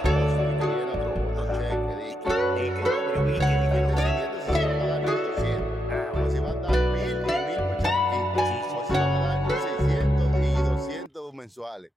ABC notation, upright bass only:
X:1
M:4/4
L:1/8
Q:"Swing" 1/4=108
K:Dlyd
V:1 name="Upright bass" clef=bass
D,,3 A,,, A,,,4 | F,,3 C,, C,,4 | D,,3 A,,, A,,,2 C,, B,,, | B,,,3 F,, F,,4 |
F,,,3 C,, C,,4 |]